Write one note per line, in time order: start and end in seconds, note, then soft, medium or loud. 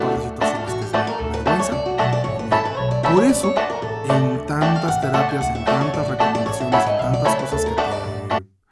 0.00 0.12 A2 loud
0.00 0.13 D3 medium
0.00 0.13 A3 medium
0.00 0.14 D4 loud
0.00 0.14 F#4 medium
0.14 0.53 D2 medium
0.40 0.50 A3 loud
0.40 0.47 A3 medium
0.40 0.44 D4 medium
0.40 0.55 D4 medium
0.40 0.50 F#4 medium
0.40 0.51 D5 loud
0.40 0.51 A5 loud
0.55 0.67 F4 medium
0.67 1.05 A1 medium
0.67 0.82 F#4 medium
0.82 0.93 G4 medium
0.93 1.03 A3 medium
0.93 1.00 A3 medium
0.93 0.97 D4 medium
0.93 1.03 F#4 medium
0.93 1.07 A4 medium
0.93 1.03 D5 medium
0.93 1.04 A5 loud
1.07 1.19 A#4 loud
1.19 1.58 D2 loud
1.19 1.33 A4 medium
1.34 1.45 B4 loud
1.46 1.55 A3 medium
1.46 1.53 A3 medium
1.46 1.49 D4 medium
1.46 1.56 F#4 loud
1.46 1.59 A4 medium
1.46 1.56 D5 medium
1.46 1.56 A5 loud
1.60 1.71 C#5 loud
1.72 1.95 C#2 medium
1.72 1.86 D5 loud
1.86 1.98 F#4 medium
1.98 2.21 B1 medium
1.98 2.08 A3 medium
1.98 2.05 A3 medium
1.98 2.02 D4 medium
1.98 2.08 F#4 medium
1.98 2.12 A4 medium
1.98 2.08 D5 medium
1.98 2.09 A5 loud
2.13 2.24 D5 loud
2.24 2.44 A1 loud
2.24 2.38 C#5 medium
2.39 2.51 B4 medium
2.51 2.74 A1 medium
2.51 2.61 A3 medium
2.51 2.58 A3 medium
2.51 2.58 C#4 medium
2.51 2.61 E4 medium
2.51 2.58 E4 medium
2.51 2.65 A4 medium
2.51 2.61 C#5 medium
2.51 2.61 A5 loud
2.65 2.77 B4 medium
2.77 3.00 B1 medium
2.77 2.90 C#5 medium
2.91 3.03 D5 medium
3.03 3.26 C#2 medium
3.03 3.13 A3 medium
3.03 3.11 A3 medium
3.03 3.11 C#4 medium
3.03 3.14 E4 medium
3.03 3.11 E4 medium
3.03 3.14 C#5 medium
3.03 3.16 E5 loud
3.03 3.14 A5 loud
3.17 3.28 C#5 loud
3.29 3.68 D2 loud
3.29 3.43 D5 loud
3.43 3.56 C#5 loud
3.56 3.66 A3 medium
3.56 3.63 A3 medium
3.56 3.59 D4 medium
3.56 3.66 F#4 medium
3.56 3.69 B4 medium
3.56 3.66 D5 loud
3.56 3.67 A5 loud
3.70 3.82 A#4 medium
3.82 4.21 A1 loud
3.82 4.31 A4 medium
4.09 4.19 A3 medium
4.09 4.16 A3 medium
4.09 4.12 D4 medium
4.09 4.19 F#4 medium
4.09 4.19 D5 loud
4.09 4.19 A5 loud
4.35 4.73 D2 medium
4.61 4.71 A3 medium
4.61 4.68 A3 medium
4.61 4.64 D4 medium
4.61 4.71 F#4 medium
4.61 4.71 D5 loud
4.61 4.76 G5 medium
4.61 4.72 A5 loud
4.76 4.87 F5 loud
4.88 5.26 A1 medium
4.88 5.02 F#5 loud
5.02 5.13 E5 loud
5.13 5.24 A3 medium
5.13 5.21 A3 medium
5.13 5.17 D4 medium
5.13 5.24 F#4 loud
5.13 5.24 D5 medium
5.13 5.29 F#5 medium
5.13 5.24 A5 medium
5.29 5.40 G5 loud
5.40 5.79 D2 loud
5.40 5.54 F#5 medium
5.55 5.66 E5 loud
5.66 5.76 A3 loud
5.66 5.73 A3 medium
5.66 5.70 D4 medium
5.66 5.76 F#4 loud
5.66 5.81 D5 medium
5.66 5.77 D5 loud
5.66 5.77 A5 loud
5.81 5.93 C#5 loud
5.93 6.32 A1 medium
5.93 6.07 D5 loud
6.08 6.19 F#4 medium
6.19 6.29 A3 loud
6.19 6.26 A3 medium
6.19 6.23 D4 medium
6.19 6.29 F#4 medium
6.19 6.34 A4 medium
6.19 6.29 D5 medium
6.19 6.30 A5 loud
6.35 6.45 D5 loud
6.46 6.84 A1 loud
6.46 6.60 C#5 medium
6.60 6.72 E5 loud
6.72 6.82 A3 medium
6.72 6.79 A3 medium
6.72 6.79 C#4 medium
6.72 6.82 E4 loud
6.72 6.79 E4 medium
6.72 6.82 C#5 loud
6.72 6.86 F#5 loud
6.72 6.82 A5 loud
6.86 6.99 D#5 loud
6.99 7.21 B1 medium
6.99 7.13 E5 loud
7.14 7.25 D5 loud
7.24 7.47 C#2 medium
7.24 7.34 A3 medium
7.24 7.31 A3 medium
7.24 7.32 C#4 medium
7.24 7.35 E4 loud
7.24 7.32 E4 medium
7.24 7.35 C#5 loud
7.24 7.39 C#5 medium
7.24 7.35 A5 loud
7.39 7.51 B4 loud
7.51 7.90 D2 loud
7.51 7.65 A4 loud
7.66 7.77 A#4 loud
7.77 7.87 A3 medium
7.77 7.84 A3 medium
7.77 7.81 D4 medium
7.77 7.87 F#4 loud
7.77 7.91 B4 loud
7.77 7.87 D5 loud
7.77 7.88 A5 loud
7.91 8.18 D5 loud
8.04 8.39 A1 loud
8.30 8.39 A3 medium
8.30 8.37 A3 medium
8.30 8.33 D4 medium
8.30 8.39 F#4 medium
8.30 8.39 D5 loud
8.30 8.39 A5 loud